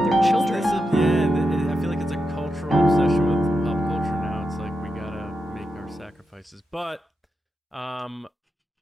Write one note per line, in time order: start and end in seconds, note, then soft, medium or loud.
0.00 0.90 A#2 medium
0.00 0.91 F3 soft
0.00 0.95 G3 medium
0.00 0.92 G#3 soft
0.00 0.93 C4 soft
0.00 0.94 D4 soft
0.00 0.14 A#5 medium
0.11 0.68 G5 medium
0.64 2.37 G#5 medium
0.92 2.72 E2 medium
0.92 2.70 D3 soft
0.92 2.72 G#3 soft
0.92 2.73 F#4 medium
2.70 5.90 D#2 medium
2.70 5.91 D3 medium
2.70 5.92 G3 medium
2.70 5.93 F4 medium
2.70 5.87 G5 medium